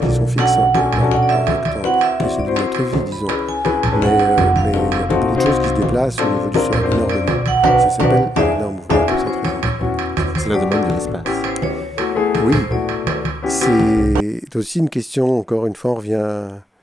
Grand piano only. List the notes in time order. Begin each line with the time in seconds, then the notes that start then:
Already playing: A#3 D4 E4 A4
0.37 C#4 D4 F#4 A4
0.74 C#4 D4 F#4 A4
1.01 C#4 D4 F#4 A4
1.83 C4 E4 F#4 B4
2.19 C4 E4 F#4 D5
2.47 C4 E4 F#4 C5
3.28 C#4 E4 G#4 B4
3.64 C#4 E4 G#4 B4
3.92 C#4 E4 G#4 B4
4.73 C4 D#4 F#4 A4
5.09 C4 D#4 F#4 A4
5.36 C4 D#4 F#4 C5
6.18 C4 D4 F4 A4
6.54 C4 D4 F4 A#4
6.81 C4 D4 F4 C5
7.63 B3 D4 F#4
8.00 B3 D4 F#4
8.36 D4 E4 G#4
8.89 D4 E4 G#4
9.07 B3 C#4 E4 F#4
9.25 B3 C#4 E4 F#4
9.79 B3 C#4 E4 F#4
10.52 B3 D4 F#4 G4
10.70 B3 D4 F#4 A4
11.25 B3 C#4 E4 G4
11.97 A3 B3 E4 F#4
12.15 A3 B3 E4 G#4
12.70 A3 B3 E4 F#4
13.42 B3 C#4 E4 G4
13.61 B3 C#4 E4 G4
14.15 G3 A#3 E4 F#4